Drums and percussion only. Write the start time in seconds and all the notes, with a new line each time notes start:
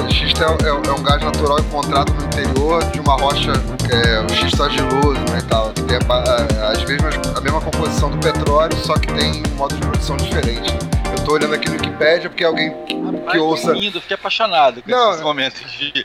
0.10 kick, closed hi-hat, tambourine
0.23 tambourine, high conga
0.35 open hi-hat, tambourine
0.48 closed hi-hat, tambourine
0.59 kick, snare, closed hi-hat, tambourine, high conga
0.73 tambourine
0.84 open hi-hat, tambourine
0.96 closed hi-hat, tambourine, high conga
1.09 kick, closed hi-hat, tambourine
1.21 closed hi-hat, tambourine
1.33 open hi-hat, tambourine, high conga
1.46 closed hi-hat, tambourine
1.58 kick, snare, closed hi-hat
1.70 closed hi-hat, tambourine
1.82 open hi-hat, tambourine, high conga
1.95 closed hi-hat, tambourine, low conga
2.07 kick, closed hi-hat, tambourine
2.19 closed hi-hat, tambourine, high conga
2.32 open hi-hat, tambourine, low conga
2.44 snare, closed hi-hat, tambourine
2.56 kick, snare, closed hi-hat, tambourine, high conga
2.69 closed hi-hat, tambourine
2.81 open hi-hat, tambourine
2.93 closed hi-hat, tambourine, high conga
3.05 kick, closed hi-hat, tambourine
3.18 open hi-hat, tambourine
3.30 open hi-hat, tambourine, high conga
3.43 closed hi-hat, tambourine
3.54 kick, snare, closed hi-hat
3.67 closed hi-hat, tambourine
3.79 open hi-hat, tambourine, high conga
3.92 closed hi-hat, tambourine, low conga
4.04 kick, closed hi-hat, tambourine
4.17 tambourine, high conga
4.29 open hi-hat, tambourine
4.41 closed hi-hat, tambourine
4.53 kick, snare, closed hi-hat, tambourine, high conga
4.66 tambourine
4.78 open hi-hat, tambourine
4.90 closed hi-hat, tambourine, high conga
5.03 kick, closed hi-hat, tambourine
5.15 closed hi-hat, tambourine
5.27 open hi-hat, tambourine, high conga
5.40 closed hi-hat, tambourine
5.51 kick, snare, closed hi-hat, tambourine
5.65 closed hi-hat, tambourine
5.75 open hi-hat, tambourine, high conga
5.89 closed hi-hat, tambourine, low conga
6.01 kick, closed hi-hat, tambourine
6.13 tambourine, high conga
6.26 open hi-hat, tambourine
6.37 snare, closed hi-hat, tambourine
6.49 kick, snare, closed hi-hat, tambourine, high conga
6.63 tambourine
6.75 open hi-hat, tambourine
6.87 closed hi-hat, tambourine, high conga
6.99 kick, closed hi-hat, tambourine
7.12 open hi-hat, tambourine
7.24 open hi-hat, tambourine, high conga
7.36 closed hi-hat, tambourine
7.48 kick, snare, closed hi-hat, tambourine
7.61 closed hi-hat, tambourine
7.73 open hi-hat, tambourine, high conga
7.85 closed hi-hat, tambourine, low conga
7.97 kick, closed hi-hat, tambourine
8.10 tambourine, high conga
8.22 open hi-hat, tambourine
8.34 closed hi-hat, tambourine
8.46 kick, snare, closed hi-hat, tambourine, high conga
8.59 tambourine
8.71 open hi-hat, tambourine
8.84 closed hi-hat, tambourine, high conga
8.96 kick, closed hi-hat, tambourine
9.08 closed hi-hat, tambourine
9.21 open hi-hat, tambourine, high conga
9.33 closed hi-hat, tambourine
9.45 kick, snare, closed hi-hat
9.58 closed hi-hat, tambourine
9.70 open hi-hat, tambourine, high conga
9.81 closed hi-hat, tambourine, low conga
9.94 kick, closed hi-hat, tambourine
10.07 closed hi-hat, tambourine, high conga
10.19 open hi-hat, tambourine, low conga
10.30 snare, closed hi-hat, tambourine
10.43 kick, snare, closed hi-hat, tambourine, high conga
10.56 closed hi-hat, tambourine
10.68 open hi-hat, tambourine
10.80 closed hi-hat, tambourine, high conga
10.93 kick, closed hi-hat, tambourine
11.05 open hi-hat
11.17 open hi-hat, tambourine, high conga
11.30 closed hi-hat, tambourine
11.41 snare, closed hi-hat, tambourine
11.54 closed hi-hat, tambourine
11.66 open hi-hat, tambourine, high conga
11.79 closed hi-hat, tambourine, low conga
12.16 open hi-hat
12.65 open hi-hat
13.14 open hi-hat
13.63 open hi-hat